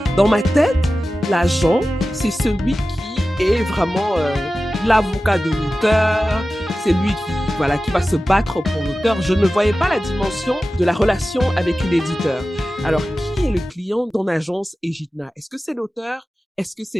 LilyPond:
<<
  \new Staff \with { instrumentName = "Lead electric guitar" } { \time 7/4 \key f \minor \tempo 4 = 153 r1. r4 | r4 c''4 bes'4 aes'8. g'16 f'4 aes'4 r8 bes'8 | aes'8. c''16 aes'4 bes'4 aes'4 aes'2~ aes'8 r8 | r4 ees''4 des''4 c''8. bes'16 aes'4 c''4 r4 |
r4 c''4 bes'8 aes'2.~ aes'8 r4 | }
  \new Staff \with { instrumentName = "Clean electric guitar" } { \time 7/4 \key f \minor f'8 f'8 ees'8 ees'8 c'8 ees'8 f'8 c'8 f'8 c'8 ees'8 f'8 aes'8 ees'8 | f'8 f'8 ees'8 ees'8 c'8 ees'8 f'8 c'8 f'8 c'8 ees'8 f'8 aes'8 ees'8 | f'8 f'8 ees'8 ees'8 c'8 ees'8 f'8 c'8 f'8 c'8 ees'8 f'8 aes'8 ees'8 | f'8 f'8 ees'8 ees'8 c'8 ees'8 f'8 c'8 f'8 c'8 ees'8 f'8 aes'8 ees'8 |
f'8 f'8 ees'8 ees'8 c'8 ees'8 f'8 c'8 f'8 c'8 ees'8 f'8 aes'8 ees'8 | }
  \new Staff \with { instrumentName = "Alto saxophone" } { \time 7/4 \key f \minor c'2 bes8 aes8 c'2.~ c'8 r8 | r1. r4 | r1. r4 | r1. r4 |
r1. r4 | }
  \new Staff \with { instrumentName = "Upright bass" } { \clef bass \time 7/4 \key f \minor f,,8 r8 f,8. ees,4 f,8 r16 f,8 r8 f,,8. f,,8 r16 g,,8 f,,8 | f,,8 r8 f,8. ees,4 f,8 r16 f,8 r8 f,,8. f,,8 r8 f,8 r16 | f,,8 r8 f,8. ees,4 f,8 r16 f,8 r8 f,,8. f,,8 r8 f,8 r16 | f,,8 r8 f,8. ees,4 f,8 r16 f,8 r8 f,,8. f,,8 r8 f,8 r16 |
f,,8 r8 f,8. ees,4 f,8 r16 f,8 r8 f,,8. f,,16 aes,,8 g,,8 f,,8 | }
  \new DrumStaff \with { instrumentName = "Drums" } \drummode { \time 7/4 <hh bd>8 <hh bd sn>8 <hh sn>8 hh8 <hh bd sn>8 hh8 <hh sn>8 hh8 <hh bd sn>8 hh8 <hh sn>8 <hh bd sn>8 \tuplet 3/2 { <hh bd>16 r16 r16 bd16 r16 sn16 } | <hh bd>8 <hh bd sn>8 <hh sn>8 <hh bd>8 hh8 <hh bd>8 <hh sn>8 <hh sn>8 <hh bd sn>8 hh8 <hh sn>8 hh8 <hh bd>8 hh8 | <hh bd>8 <hh bd>8 <hh sn>8 <hh sn>8 <hh bd>8 hh8 <hh sn>8 <hh sn>8 <hh bd>8 hh8 <hh sn>8 <hh bd>8 <hh bd sn>8 <hh bd sn>8 | <hh bd>8 <hh bd>8 <hh sn>8 <hh bd>8 hh8 <hh bd>8 <hh sn>8 hh8 <hh bd>8 hh8 <hh sn>8 hh8 <hh bd sn>8 hh8 |
<hh bd>8 <hh bd sn>8 <hh sn>8 hh8 <hh bd>8 hh8 <hh sn>8 hh8 <hh bd sn>8 hh8 <hh sn>8 <hh bd>8 <hh bd sn>8 <hh bd>8 | }
>>